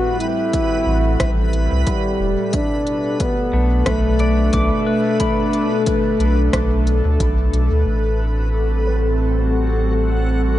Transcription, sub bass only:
0, 0, Header, 1, 2, 480
1, 0, Start_track
1, 0, Tempo, 666667
1, 1824, Time_signature, 4, 2, 24, 8
1, 7622, End_track
2, 0, Start_track
2, 0, Title_t, "Sub bass"
2, 0, Program_c, 0, 38
2, 622, Note_on_c, 0, 33, 101
2, 838, Note_off_c, 0, 33, 0
2, 866, Note_on_c, 0, 33, 90
2, 1215, Note_off_c, 0, 33, 0
2, 1238, Note_on_c, 0, 36, 84
2, 1331, Note_off_c, 0, 36, 0
2, 1581, Note_on_c, 0, 28, 77
2, 1702, Note_off_c, 0, 28, 0
2, 2541, Note_on_c, 0, 35, 101
2, 2758, Note_off_c, 0, 35, 0
2, 2785, Note_on_c, 0, 35, 85
2, 3245, Note_off_c, 0, 35, 0
2, 3265, Note_on_c, 0, 35, 102
2, 3384, Note_off_c, 0, 35, 0
2, 4462, Note_on_c, 0, 35, 103
2, 4678, Note_off_c, 0, 35, 0
2, 4705, Note_on_c, 0, 35, 89
2, 5054, Note_off_c, 0, 35, 0
2, 5076, Note_on_c, 0, 38, 82
2, 5170, Note_off_c, 0, 38, 0
2, 5184, Note_on_c, 0, 35, 90
2, 5399, Note_off_c, 0, 35, 0
2, 5421, Note_on_c, 0, 35, 100
2, 5542, Note_off_c, 0, 35, 0
2, 5556, Note_on_c, 0, 38, 96
2, 5650, Note_off_c, 0, 38, 0
2, 5659, Note_on_c, 0, 33, 74
2, 7622, Note_off_c, 0, 33, 0
2, 7622, End_track
0, 0, End_of_file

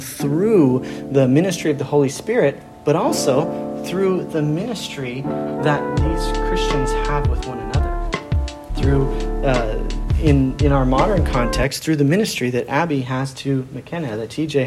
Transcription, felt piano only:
0, 0, Header, 1, 2, 480
1, 0, Start_track
1, 0, Key_signature, -1, "minor"
1, 0, Tempo, 714286
1, 175, Time_signature, 4, 2, 24, 8
1, 7818, End_track
2, 0, Start_track
2, 0, Title_t, "Felt piano"
2, 0, Program_c, 0, 0
2, 131, Note_on_c, 0, 50, 63
2, 151, Note_on_c, 0, 57, 54
2, 173, Note_on_c, 0, 60, 55
2, 192, Note_on_c, 0, 65, 58
2, 212, Note_on_c, 0, 76, 75
2, 317, Control_c, 0, 64, 127
2, 2038, Note_off_c, 0, 50, 0
2, 2048, Note_on_c, 0, 50, 66
2, 2056, Note_off_c, 0, 57, 0
2, 2067, Note_off_c, 0, 60, 0
2, 2070, Note_on_c, 0, 57, 67
2, 2077, Note_off_c, 0, 65, 0
2, 2087, Note_off_c, 0, 76, 0
2, 2089, Note_on_c, 0, 60, 63
2, 2109, Note_on_c, 0, 65, 58
2, 2130, Note_on_c, 0, 74, 78
2, 3485, Note_off_c, 0, 50, 0
2, 3496, Note_off_c, 0, 57, 0
2, 3505, Note_off_c, 0, 60, 0
2, 3515, Note_off_c, 0, 65, 0
2, 3521, Note_on_c, 0, 50, 62
2, 3526, Note_off_c, 0, 74, 0
2, 3532, Note_on_c, 0, 57, 59
2, 3541, Note_on_c, 0, 60, 62
2, 3544, Control_c, 0, 64, 0
2, 3552, Note_on_c, 0, 66, 61
2, 3562, Note_on_c, 0, 76, 73
2, 3655, Control_c, 0, 64, 127
2, 3972, Note_off_c, 0, 50, 0
2, 3982, Note_on_c, 0, 50, 58
2, 3991, Note_off_c, 0, 57, 0
2, 4001, Note_on_c, 0, 57, 54
2, 4018, Note_off_c, 0, 60, 0
2, 4022, Note_on_c, 0, 64, 57
2, 4024, Note_off_c, 0, 66, 0
2, 4024, Control_c, 0, 64, 0
2, 4029, Note_off_c, 0, 76, 0
2, 4043, Note_on_c, 0, 65, 52
2, 4063, Note_on_c, 0, 72, 66
2, 4157, Control_c, 0, 64, 127
2, 5882, Note_off_c, 0, 50, 0
2, 5892, Note_on_c, 0, 50, 72
2, 5901, Note_off_c, 0, 57, 0
2, 5912, Note_off_c, 0, 64, 0
2, 5913, Note_on_c, 0, 57, 66
2, 5922, Note_off_c, 0, 65, 0
2, 5933, Note_off_c, 0, 72, 0
2, 5933, Note_on_c, 0, 64, 61
2, 5954, Note_on_c, 0, 65, 65
2, 5975, Note_on_c, 0, 69, 76
2, 7327, Note_off_c, 0, 50, 0
2, 7337, Note_off_c, 0, 57, 0
2, 7347, Note_off_c, 0, 64, 0
2, 7358, Note_off_c, 0, 65, 0
2, 7360, Note_on_c, 0, 50, 71
2, 7368, Note_off_c, 0, 69, 0
2, 7369, Note_on_c, 0, 57, 63
2, 7379, Note_on_c, 0, 64, 64
2, 7385, Control_c, 0, 64, 0
2, 7389, Note_on_c, 0, 66, 62
2, 7401, Note_on_c, 0, 72, 76
2, 7519, Control_c, 0, 64, 127
2, 7818, Note_off_c, 0, 50, 0
2, 7818, Note_off_c, 0, 57, 0
2, 7818, Note_off_c, 0, 64, 0
2, 7818, Note_off_c, 0, 66, 0
2, 7818, Note_off_c, 0, 72, 0
2, 7818, End_track
0, 0, End_of_file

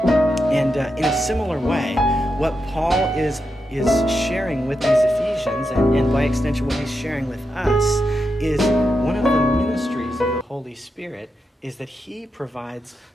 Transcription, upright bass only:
0, 0, Header, 1, 2, 480
1, 0, Start_track
1, 0, Tempo, 947867
1, 29, Time_signature, 4, 2, 24, 8
1, 5271, End_track
2, 0, Start_track
2, 0, Title_t, "Upright bass"
2, 0, Program_c, 0, 32
2, 28, Note_on_c, 0, 35, 69
2, 649, Note_off_c, 0, 35, 0
2, 674, Note_on_c, 0, 39, 47
2, 821, Note_off_c, 0, 39, 0
2, 834, Note_on_c, 0, 42, 51
2, 981, Note_off_c, 0, 42, 0
2, 998, Note_on_c, 0, 30, 66
2, 1454, Note_off_c, 0, 30, 0
2, 1471, Note_on_c, 0, 32, 57
2, 1930, Note_off_c, 0, 32, 0
2, 1955, Note_on_c, 0, 34, 70
2, 2891, Note_off_c, 0, 34, 0
2, 2913, Note_on_c, 0, 33, 71
2, 3371, Note_off_c, 0, 33, 0
2, 3392, Note_on_c, 0, 33, 59
2, 3850, Note_off_c, 0, 33, 0
2, 3870, Note_on_c, 0, 32, 76
2, 4808, Note_off_c, 0, 32, 0
2, 4829, Note_on_c, 0, 39, 68
2, 5271, Note_off_c, 0, 39, 0
2, 5271, End_track
0, 0, End_of_file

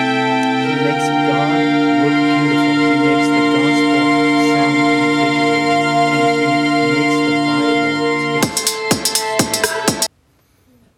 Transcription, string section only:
0, 0, Header, 1, 2, 480
1, 0, Start_track
1, 0, Tempo, 500000
1, 9663, End_track
2, 0, Start_track
2, 0, Title_t, "String section"
2, 0, Program_c, 0, 48
2, 0, Note_on_c, 0, 69, 84
2, 0, Note_on_c, 0, 76, 73
2, 0, Note_on_c, 0, 79, 74
2, 656, Note_on_c, 0, 70, 77
2, 657, Note_off_c, 0, 69, 0
2, 657, Note_off_c, 0, 76, 0
2, 1139, Note_on_c, 0, 77, 79
2, 1945, Note_on_c, 0, 84, 78
2, 2334, Note_off_c, 0, 79, 0
2, 8089, Note_off_c, 0, 70, 0
2, 8090, Note_off_c, 0, 77, 0
2, 8090, Note_on_c, 0, 69, 77
2, 8472, Note_on_c, 0, 76, 82
2, 9209, Note_off_c, 0, 84, 0
2, 9663, Note_off_c, 0, 69, 0
2, 9663, Note_off_c, 0, 76, 0
2, 9663, End_track
0, 0, End_of_file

